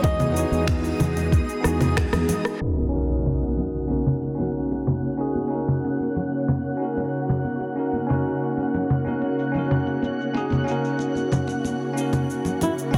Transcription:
Already playing: E3 G#3 D#4 D#5 D#6
0.02 E2 B3 D#4 F#4 G#4 D#5, kick, muted conga, cabasa
0.20 high conga, low conga, cabasa
0.32 B3 D#4
0.36 F#4 G#4, cabasa
0.51 E2, cabasa
0.68 finger snap, kick, muted conga, cabasa
0.84 high conga, cabasa
1.00 E2, low conga, cabasa
1.17 muted conga, cabasa
1.32 kick, high conga, cabasa
1.49 cabasa
1.61 B3 D#4, cross-stick
1.65 E2 F#4 G#4, cabasa
1.81 muted conga, high conga, low conga, cabasa
1.97 finger snap, kick, cross-stick, cabasa
2.13 E2, cross-stick, low conga, cabasa
2.29 muted conga, high conga, low conga, cabasa
2.45 cross-stick, cabasa
2.59 C#3 A#3 C#4 D#4 F#4 A#4 F#5 F#6, impact
2.77 high conga
2.89 C#4 D#4
2.94 F#4 A#4, cabasa
3.08 muted conga, cabasa
3.26 low conga, cabasa
3.42 high conga, cabasa
3.57 muted conga, low conga, cabasa
3.75 cabasa
3.88 C#4 D#4 F#4 A#4, high conga, cabasa
4.06 low conga
4.22 muted conga, cabasa
4.35 C#4 D#4, high conga
4.39 F#4 A#4, low conga, cabasa
4.55 cabasa
4.72 muted conga
4.87 high conga, low conga, cabasa
5.04 cabasa
5.17 C#4 D#4 F#4 G#4, cabasa
5.35 muted conga, high conga
5.48 C#4 D#4
5.52 F#4 A#4, cabasa
5.68 low conga, cabasa
5.84 muted conga, cabasa
6.00 high conga, cabasa
6.16 low conga, cabasa
6.33 cabasa
6.48 muted conga, high conga, low conga, cabasa
6.77 C#4 D#4
6.82 F#4 A#4, cabasa
6.97 muted conga, high conga, cabasa
7.13 cabasa
7.29 low conga
7.44 high conga, cabasa
7.61 muted conga, cabasa
7.76 C#4 D#4 F#4 A#4, cabasa
7.93 high conga
8.07 C#4 D#4, muted conga, low conga, cabasa
8.11 F#4 A#4
8.27 cabasa
8.43 cabasa
8.57 high conga, cabasa
8.74 muted conga, low conga, cabasa
8.90 low conga, cabasa
9.05 C#4 D#4 F#4 A#4, high conga, cabasa
9.22 muted conga
9.39 cabasa
9.52 C#4 D#4, high conga, low conga, cabasa
9.56 F#4 A#4
9.71 low conga, cabasa
9.87 muted conga
10.03 high conga, cabasa
10.21 cabasa
10.34 C#4 D#4 F#4 G#4, muted conga, cabasa
10.50 high conga, low conga, cabasa
10.64 C#4 D#4, cabasa
10.69 F#4 A#4
10.85 cabasa
10.99 muted conga, cabasa
11.15 high conga, cabasa
11.32 low conga, cabasa
11.48 muted conga, cabasa
11.64 high conga, cabasa
11.93 C#4 D#4
11.97 F#4 A#4, cabasa
12.13 muted conga, high conga, low conga, cabasa
12.30 cabasa
12.45 low conga, cabasa
12.61 E4, muted conga, high conga, low conga, cabasa
12.78 cabasa
12.91 D#2 D#3 C#4 D#4 F#4 A#4, kick, cabasa

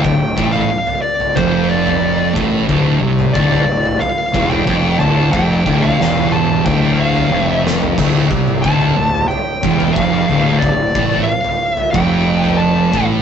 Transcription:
0.02 D1 D2 G5, kick, floor tom
0.37 A1 A2, kick
0.52 F5, floor tom, mid tom
0.87 floor tom
1.02 D5
1.20 floor tom
1.35 F1 F2 C5, kick, floor tom
1.69 D5
1.87 floor tom
2.35 A1 A2, kick, floor tom
2.67 D1 D2, kick, floor tom
3.01 C2 C3
3.19 floor tom, mid tom
3.33 D1 D2 D5, kick
3.52 floor tom
3.66 D1 D2
3.86 floor tom
4.00 F5, floor tom
4.33 E1 E2, kick
4.49 G5, floor tom
4.66 F1 F2, kick
4.99 D1 D2 A5, floor tom
5.32 F1 F2 G5, kick, floor tom
5.66 D1 D2, kick, floor tom
5.82 F5, floor tom
5.99 E1 E2, snare
6.16 floor tom
6.32 A5, mid tom
6.49 floor tom
6.65 D1 D2 G5, kick, floor tom
6.99 F5
7.15 floor tom
7.30 F1 F2, high tom
7.43 E5
7.67 snare
7.82 floor tom
7.97 D1 D2, kick, floor tom, crash
8.30 C2 C3, kick
8.48 floor tom, mid tom
8.62 D1 D2 A5, kick
8.81 floor tom
8.95 D1 D2
9.14 floor tom
9.28 G5, floor tom
9.63 E1 E2, kick
9.80 floor tom
9.93 F1 F2 F5, kick
10.29 D1 D2, floor tom
10.58 D5
10.62 D1 D2, kick, floor tom
10.95 A1 A2, kick
11.12 floor tom, mid tom
11.23 F5
11.44 floor tom
11.73 E5, floor tom
11.91 F1 F2 G5, kick, floor tom
12.44 floor tom
12.58 A5
12.92 A1 A2, kick, floor tom

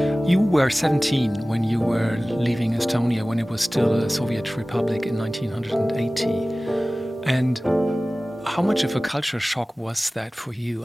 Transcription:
Already playing: D2 D3 D4 E4 A4 E5
0.81 D4 E4 A4 G5
1.80 A#1 A#2 C4 F4 A#4 D5
2.29 C4 F4 A#4 D5
2.78 C4 F4 A#4 D5
3.74 G1 G2 A#3 G4 A4 D5
4.73 A#3 G4 A4 D5
5.70 A#3 G4 A4 E5
6.19 A#3 G4 A4 E5
6.66 A#3 G4 A4 D5
7.64 A1 A2 C4 F4 A4 D5
8.62 C4 F4 A4 D5

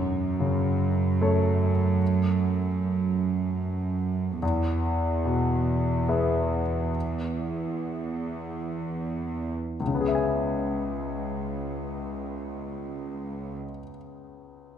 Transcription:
Already playing: F#2
0.40 C#3
1.21 A3 A4 C#5
4.42 E2
5.25 B2
6.09 B3 G#4 E5
9.80 C#2
9.87 C#3
9.94 B3
10.01 G#4
10.08 E5
10.15 G#5

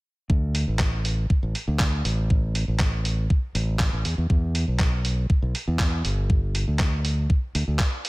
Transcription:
0.30 D2, kick
0.55 open hi-hat
0.68 A1
0.79 kick, clap
1.05 open hi-hat
1.30 kick
1.43 A1
1.55 open hi-hat
1.68 D2
1.80 kick, clap
2.05 A1, open hi-hat
2.30 kick
2.55 open hi-hat
2.68 A1
2.80 kick, clap
3.05 open hi-hat
3.30 kick
3.55 A1, open hi-hat
3.79 kick, clap
3.93 A1
4.05 E2, open hi-hat
4.18 E2
4.30 E2, kick
4.55 open hi-hat
4.68 B1
4.80 kick, clap
5.05 open hi-hat
5.30 kick
5.42 B1
5.55 open hi-hat
5.67 E2
5.79 kick, clap
6.05 G1, open hi-hat
6.30 kick
6.55 open hi-hat
6.68 D2
6.79 kick, clap
7.05 open hi-hat
7.30 kick
7.55 D2, open hi-hat
7.68 D2
7.79 kick, clap
8.05 open hi-hat

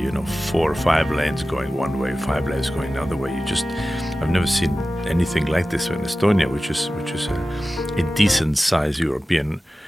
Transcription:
Already playing: D2 F3 G3
0.27 G1 F3 G#3
0.77 C2 C3 A#3
1.28 F3 G4
1.78 C3 G3
2.27 C2 G#3 A#3
2.77 C2 C3
3.27 G3 A#3
3.78 A#1 C3
4.28 F1 G3
4.77 A#1 F3 A#3
5.27 F4
5.78 A#3
6.28 D3 F4
6.78 A#3
7.27 A#1 F4
7.77 G#1 D3 A#3
8.27 A#1 D#3 C4 F4

